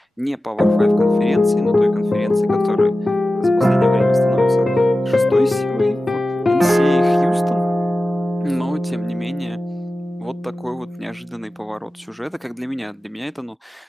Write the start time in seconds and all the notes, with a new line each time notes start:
0.59 F3 D#4 C5
0.63 G#3
0.80 G#4
0.99 A#4
1.36 G#4
1.65 A#4
1.74 G#4
2.12 C5
2.30 G#4
2.49 G4
2.78 G#4
3.06 G4
3.44 F4
3.60 C3 G3 C5
3.65 F4
3.82 A#4
4.00 C5
4.38 A#4
4.66 C5
4.76 A#4
5.13 C5
5.32 G#4
5.51 G4
5.79 G#4
6.07 G4
6.46 F4
6.60 F3
6.64 D#4 F4
6.69 G#4